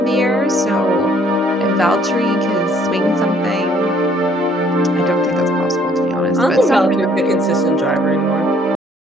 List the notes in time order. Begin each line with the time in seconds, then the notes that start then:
Already playing: G3 C4 D#4 A#4 D5
2.90 F3 C4 D4 A4
4.68 C5
6.45 G3 D#4 A#4 D5
8.23 A4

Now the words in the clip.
of the year. So if Valtteri could swing something, I don't think that's possible to be honest. I don't But think Valtteri's a consistent driver anymore.